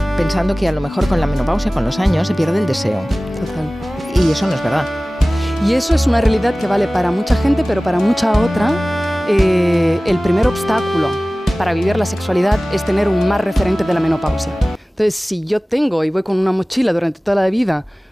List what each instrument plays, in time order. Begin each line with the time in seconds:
Already playing: upright bass G1, twelve-string acoustic guitar G2 D3 G3 B3 D4 G4, overdriven electric guitar G2 D4, tenor saxophone D4, tonewheel organ B4 G5 D6
0.31 twelve-string acoustic guitar G3 B3 D4 G4, closed hi-hat
0.48 twelve-string acoustic guitar G3 B3 D4 G4
0.65 overdriven electric guitar D4, closed hi-hat
0.82 twelve-string acoustic guitar G3 B3 D4 G4
1.00 upright bass E1, twelve-string acoustic guitar G2 D3 G3 B3 D4 G4, overdriven electric guitar G3, tenor saxophone D4, kick, snare, closed hi-hat
1.34 twelve-string acoustic guitar G3 B3 D4 G4, overdriven electric guitar B3, closed hi-hat
1.52 twelve-string acoustic guitar G3 B3 D4 G4
1.69 overdriven electric guitar D4, tenor saxophone E4, closed hi-hat
1.88 twelve-string acoustic guitar G3 B3 D4 G4
2.04 twelve-string acoustic guitar G2 D3 G3 B3 D4 G4, overdriven electric guitar G2, upright bass G2, tenor saxophone D4, tonewheel organ C#6, kick, closed hi-hat
2.40 twelve-string acoustic guitar G3 B3 D4 G4, closed hi-hat
2.57 twelve-string acoustic guitar G3 B3 D4 G4
2.74 tenor saxophone C#4, overdriven electric guitar D4, closed hi-hat
2.92 twelve-string acoustic guitar G3 B3 D4 G4
3.09 upright bass E1, twelve-string acoustic guitar G2 D3 G3 B3 D4 G4, overdriven electric guitar G3, tenor saxophone A3, kick, snare, closed hi-hat
3.43 twelve-string acoustic guitar G3 B3 D4 G4, overdriven electric guitar B3, closed hi-hat
3.47 tenor saxophone B3
3.62 twelve-string acoustic guitar G3 B3 D4 G4
3.81 tenor saxophone C#4, overdriven electric guitar D4, snare
3.96 twelve-string acoustic guitar G3 B3 D4 G4, snare
4.15 upright bass D2, twelve-string acoustic guitar D3 F#3 A3 D4 E4, overdriven electric guitar D3 D4 F#4, tenor saxophone D4, tonewheel organ E5 F#5 E6, kick, crash
4.19 overdriven electric guitar A4
4.49 twelve-string acoustic guitar F#3 A3 D4 E4, overdriven electric guitar F#4 A4, ride
4.53 overdriven electric guitar D4
4.68 twelve-string acoustic guitar A3 D4 E4
4.84 overdriven electric guitar D3 D4 F#4 A4, ride
5.03 twelve-string acoustic guitar A3 D4 E4
5.19 upright bass D2, twelve-string acoustic guitar D3 F#3 A3 D4 E4, overdriven electric guitar D4 F#4 A4, tenor saxophone E4, kick, snare, ride
5.54 overdriven electric guitar D3 D4 F#4 A4, twelve-string acoustic guitar F#3 A3, ride
5.58 twelve-string acoustic guitar D4 E4
5.72 twelve-string acoustic guitar A3 D4 E4
5.89 upright bass D2, tenor saxophone C#4, overdriven electric guitar D4 F#4 A4, ride
6.07 twelve-string acoustic guitar A3 D4 E4
6.24 upright bass D2, twelve-string acoustic guitar D3 F#3 A3 D4 E4, overdriven electric guitar D3 D4 F#4 A4, tenor saxophone B3, tonewheel organ D6, kick, ride
6.58 twelve-string acoustic guitar F#3 A3 E4, overdriven electric guitar F#4 A4, ride
6.62 overdriven electric guitar D4
6.76 twelve-string acoustic guitar A3 D4 E4
6.94 overdriven electric guitar D3 D4 F#4 A4, ride
7.12 twelve-string acoustic guitar A3 D4 E4
7.29 upright bass D2, twelve-string acoustic guitar D3 F#3 A3 D4 E4, tenor saxophone A3, overdriven electric guitar F#4 A4, kick, snare, ride
7.33 overdriven electric guitar D4
7.63 overdriven electric guitar D3 D4 F#4 A4, twelve-string acoustic guitar F#3 A3 D4, ride
7.67 twelve-string acoustic guitar E4
7.82 twelve-string acoustic guitar A3 D4 E4
7.98 tenor saxophone C#4, overdriven electric guitar D4 F#4 A4, ride
8.17 twelve-string acoustic guitar A3 D4 E4
8.33 upright bass F2, overdriven electric guitar F3 A3 C4 F4 A4, twelve-string acoustic guitar F3 A3 C4 G4, tenor saxophone D4, tonewheel organ G4 G5 A5, kick, ride
8.67 twelve-string acoustic guitar F3 A3, overdriven electric guitar C4 F4 A4, ride
8.71 twelve-string acoustic guitar C4 G4
8.87 twelve-string acoustic guitar A3 C4 G4
9.02 overdriven electric guitar A3 C4 F4 A4, ride
9.21 twelve-string acoustic guitar A3 C4 G4
9.38 upright bass F2, twelve-string acoustic guitar F3 A3 C4 G4, overdriven electric guitar C4 F4 A4, tenor saxophone E4, kick, snare, ride
9.73 twelve-string acoustic guitar F3 A3 C4 G4, overdriven electric guitar A3 C4 F4 A4, ride
9.90 twelve-string acoustic guitar A3 C4 G4
10.07 upright bass F2, overdriven electric guitar C4 F4 A4, tenor saxophone F4, ride
10.26 twelve-string acoustic guitar A3 C4 G4
10.42 upright bass F2, overdriven electric guitar F3 A3 C4 F4 A4, twelve-string acoustic guitar F3 A3 C4 G4, tenor saxophone G4, kick, ride
10.77 twelve-string acoustic guitar F3 A3 G4, overdriven electric guitar C4 F4 A4, ride
10.95 twelve-string acoustic guitar A3 C4 G4
11.12 overdriven electric guitar A3 C4 F4 A4, ride
11.29 twelve-string acoustic guitar A3 C4 G4
11.46 upright bass F2, twelve-string acoustic guitar F3 A3 C4 G4, tenor saxophone A3, overdriven electric guitar C4 F4 A4, kick, snare, ride
11.81 twelve-string acoustic guitar F3 A3 C4 G4, overdriven electric guitar A3 C4 F4 A4, ride
12.00 twelve-string acoustic guitar A3 C4 G4
12.15 overdriven electric guitar C4 F4 A4, tenor saxophone C4, ride
12.34 twelve-string acoustic guitar A3 C4 G4
12.50 upright bass D2, overdriven electric guitar D3 D4 F#4 A4, twelve-string acoustic guitar D3 F#3 A3 D4 E4, tenor saxophone D4, tonewheel organ E5 F#5 E6, kick, crash
12.86 twelve-string acoustic guitar F#3 A3 D4 E4, overdriven electric guitar D4 F#4 A4, ride
13.04 twelve-string acoustic guitar A3 D4 E4
13.21 overdriven electric guitar D3 D4 F#4, ride
13.25 overdriven electric guitar A4
13.38 twelve-string acoustic guitar A3 D4 E4
13.55 upright bass D2, twelve-string acoustic guitar D3 F#3 A3 D4 E4, overdriven electric guitar D4 F#4 A4, tenor saxophone E4, kick, snare, ride
13.90 overdriven electric guitar D3 D4 F#4 A4, twelve-string acoustic guitar F#3 A3 D4, ride
13.95 twelve-string acoustic guitar E4
14.10 twelve-string acoustic guitar A3 D4 E4
14.25 upright bass D2, tenor saxophone C#4, overdriven electric guitar D4 F#4 A4, ride
14.44 twelve-string acoustic guitar A3 D4 E4
14.60 upright bass D2, overdriven electric guitar D3 D4 F#4 A4, twelve-string acoustic guitar D3 F#3 A3 D4 E4, tenor saxophone B3, tonewheel organ D6, kick, ride